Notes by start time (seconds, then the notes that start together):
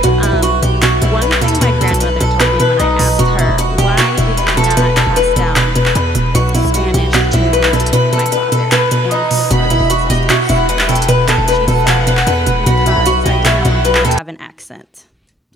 0.03 B1 B2 F#4, closed hi-hat
0.23 B2 E4, closed hi-hat
0.33 B1
0.43 F#4, closed hi-hat
0.62 B1 B2 G4, closed hi-hat
0.82 B2 F#4, clap, closed hi-hat
1.02 B1 B2 E4, closed hi-hat
1.22 B4, closed hi-hat
1.32 clap
1.41 D#2 B2 A4, closed hi-hat
1.48 closed hi-hat
1.55 closed hi-hat
1.61 B2 B4, closed hi-hat
1.81 B2 A4, closed hi-hat
1.88 B1, closed hi-hat
1.94 closed hi-hat
2.00 B4, closed hi-hat
2.20 B1 B2 A4, closed hi-hat
2.40 B2 B4, clap, closed hi-hat
2.60 B2 B4, closed hi-hat
2.80 B1 D#4, closed hi-hat
2.99 B1 B2, open hi-hat
3.19 E1 B2 F#4, closed hi-hat
3.39 G1 B2 E4, closed hi-hat
3.49 E1
3.58 F#4, closed hi-hat
3.78 E1 B2 G4, closed hi-hat
3.98 B2 F#4, clap, closed hi-hat
4.17 E1 B2 E4, closed hi-hat
4.37 B4, closed hi-hat
4.47 clap
4.57 B2 A4, closed hi-hat
4.64 closed hi-hat
4.70 closed hi-hat
4.77 B2 B4, closed hi-hat
4.97 B2 A4, clap, closed hi-hat
5.07 E1
5.16 B4, closed hi-hat
5.36 E1 B2 A4, closed hi-hat
5.56 B2 B4, clap, closed hi-hat
5.75 B2 B4, closed hi-hat
5.86 clap
5.95 E2 B4, closed hi-hat
6.15 E1 B2, closed hi-hat
6.35 B1 B2 F#4, closed hi-hat
6.55 B2 E4, closed hi-hat
6.65 B1
6.74 F#4, closed hi-hat
6.94 B1 B2 G4, closed hi-hat
7.14 B2 F#4, clap, closed hi-hat
7.33 B1 B2 E4, closed hi-hat
7.53 B4, closed hi-hat
7.63 clap
7.73 B2 A4, closed hi-hat
7.80 closed hi-hat
7.86 closed hi-hat
7.93 B2 B4, closed hi-hat
8.13 B2 A4, closed hi-hat
8.19 closed hi-hat
8.26 closed hi-hat
8.32 B4, closed hi-hat
8.52 B2 A4, closed hi-hat
8.72 B2 B4, clap, closed hi-hat
8.91 B2 B4, closed hi-hat
9.11 D#4, closed hi-hat
9.31 B2, open hi-hat
9.51 E1 B2 F#4 B5, closed hi-hat
9.70 G1 B2 E4, closed hi-hat
9.80 E1
9.90 F#4, closed hi-hat
10.10 E1 B2 G4 D#5, closed hi-hat
10.30 B2 F#4 E5, clap, closed hi-hat
10.49 E1 B2 E4 F#5, closed hi-hat
10.69 B4, closed hi-hat
10.79 clap
10.89 B2 A4 G5, closed hi-hat
10.95 closed hi-hat
11.02 closed hi-hat
11.09 B2 B4, closed hi-hat
11.28 B2 A4, clap, closed hi-hat
11.38 E1
11.48 B4, closed hi-hat
11.68 E1 B2 A4 F#5, closed hi-hat
11.87 B2 B4, clap, closed hi-hat
12.07 B2 B4, closed hi-hat
12.17 clap
12.27 E2 B4, closed hi-hat
12.46 E1 B2, closed hi-hat
12.66 B1 B2 F#4 B5, closed hi-hat
12.86 B2 E4, closed hi-hat
12.96 B1
13.06 F#4, closed hi-hat
13.26 B1 B2 G4 D#5, closed hi-hat
13.45 B2 F#4 E5, clap, closed hi-hat
13.65 B1 B2 E4 F#5, closed hi-hat
13.85 B4, closed hi-hat
13.95 clap
14.04 D#2 B2 A4 G5, closed hi-hat
14.11 closed hi-hat